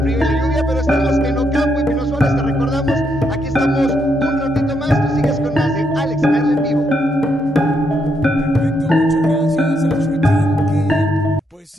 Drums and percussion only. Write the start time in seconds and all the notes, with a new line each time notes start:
0.20 kendang low
0.37 kendang slap
1.21 kendang high
1.38 kendang slap
1.87 kendang high
2.04 kendang slap
2.21 kendang high, kendang low
2.88 kendang low
3.05 kendang slap
3.22 kendang high, kendang low
3.89 kendang high
4.56 kendang high, kendang low
4.74 kendang slap
4.91 kendang low
5.24 kendang high, kendang low
5.58 kendang low
5.74 kendang slap
6.41 kendang slap
6.57 kendang high
6.73 kendang slap
7.06 kendang slap
7.23 kendang high
7.39 kendang slap
7.56 kendang high, kendang low
7.73 kendang slap
8.07 kendang slap
8.22 kendang low
8.39 kendang slap
8.55 kendang high, kendang low
8.74 kendang slap
9.24 kendang high
9.41 kendang slap
9.91 kendang high, kendang low
10.08 kendang slap
10.25 kendang low
10.58 kendang high, kendang low
10.92 kendang low
11.08 kendang slap